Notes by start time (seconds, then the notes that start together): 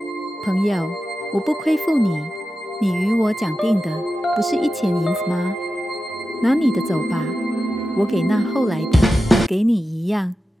Already playing: C6
0.09 G4 A#4 D5 F5 A5
3.04 F4 G#4 C5 D#5 G5
3.59 D#5
4.24 F5
4.33 F5
5.06 D#5
5.16 D#5
5.99 A3 B3 C4 E4 G4
8.93 D1 C6, kick, open hi-hat
9.02 snare
9.11 kick, open hi-hat
9.21 D4 F4 A4 C5 E5
9.30 snare, open hi-hat
9.39 snare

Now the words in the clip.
：“朋友，我不亏负你，你与我讲定的不是一钱银子吗？拿你的走吧，我给那后来的和给你一样，